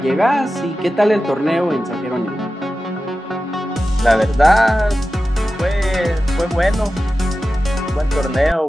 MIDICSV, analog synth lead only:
0, 0, Header, 1, 2, 480
1, 0, Start_track
1, 0, Tempo, 458015
1, 101, Time_signature, 4, 2, 24, 8
1, 8927, End_track
2, 0, Start_track
2, 0, Title_t, "Analog synth lead"
2, 0, Program_c, 0, 81
2, 101, Note_on_c, 0, 54, 86
2, 136, Note_off_c, 0, 54, 0
2, 341, Note_on_c, 0, 57, 107
2, 399, Note_off_c, 0, 57, 0
2, 581, Note_on_c, 0, 61, 99
2, 638, Note_off_c, 0, 61, 0
2, 821, Note_on_c, 0, 54, 77
2, 855, Note_off_c, 0, 54, 0
2, 1061, Note_on_c, 0, 57, 101
2, 1118, Note_off_c, 0, 57, 0
2, 1302, Note_on_c, 0, 61, 100
2, 1359, Note_off_c, 0, 61, 0
2, 1542, Note_on_c, 0, 54, 82
2, 1576, Note_off_c, 0, 54, 0
2, 1781, Note_on_c, 0, 57, 101
2, 1839, Note_off_c, 0, 57, 0
2, 2022, Note_on_c, 0, 61, 100
2, 2079, Note_off_c, 0, 61, 0
2, 2261, Note_on_c, 0, 54, 75
2, 2296, Note_off_c, 0, 54, 0
2, 2501, Note_on_c, 0, 57, 101
2, 2559, Note_off_c, 0, 57, 0
2, 2740, Note_on_c, 0, 61, 99
2, 2798, Note_off_c, 0, 61, 0
2, 2981, Note_on_c, 0, 54, 81
2, 3016, Note_off_c, 0, 54, 0
2, 3221, Note_on_c, 0, 54, 76
2, 3279, Note_off_c, 0, 54, 0
2, 3461, Note_on_c, 0, 54, 77
2, 3519, Note_off_c, 0, 54, 0
2, 3701, Note_on_c, 0, 66, 102
2, 3787, Note_off_c, 0, 66, 0
2, 3941, Note_on_c, 0, 54, 87
2, 3976, Note_off_c, 0, 54, 0
2, 4180, Note_on_c, 0, 57, 104
2, 4238, Note_off_c, 0, 57, 0
2, 4421, Note_on_c, 0, 61, 106
2, 4479, Note_off_c, 0, 61, 0
2, 4662, Note_on_c, 0, 54, 76
2, 4696, Note_off_c, 0, 54, 0
2, 4901, Note_on_c, 0, 57, 98
2, 4959, Note_off_c, 0, 57, 0
2, 5141, Note_on_c, 0, 61, 100
2, 5199, Note_off_c, 0, 61, 0
2, 5382, Note_on_c, 0, 54, 87
2, 5416, Note_off_c, 0, 54, 0
2, 5622, Note_on_c, 0, 57, 102
2, 5679, Note_off_c, 0, 57, 0
2, 5861, Note_on_c, 0, 61, 106
2, 5919, Note_off_c, 0, 61, 0
2, 6100, Note_on_c, 0, 54, 78
2, 6135, Note_off_c, 0, 54, 0
2, 6340, Note_on_c, 0, 57, 104
2, 6398, Note_off_c, 0, 57, 0
2, 6580, Note_on_c, 0, 61, 97
2, 6638, Note_off_c, 0, 61, 0
2, 6821, Note_on_c, 0, 54, 81
2, 6855, Note_off_c, 0, 54, 0
2, 7060, Note_on_c, 0, 57, 100
2, 7118, Note_off_c, 0, 57, 0
2, 7300, Note_on_c, 0, 61, 103
2, 7358, Note_off_c, 0, 61, 0
2, 7541, Note_on_c, 0, 54, 74
2, 7575, Note_off_c, 0, 54, 0
2, 7780, Note_on_c, 0, 57, 103
2, 7838, Note_off_c, 0, 57, 0
2, 8021, Note_on_c, 0, 61, 102
2, 8078, Note_off_c, 0, 61, 0
2, 8260, Note_on_c, 0, 54, 81
2, 8295, Note_off_c, 0, 54, 0
2, 8501, Note_on_c, 0, 57, 100
2, 8558, Note_off_c, 0, 57, 0
2, 8742, Note_on_c, 0, 61, 101
2, 8799, Note_off_c, 0, 61, 0
2, 8927, End_track
0, 0, End_of_file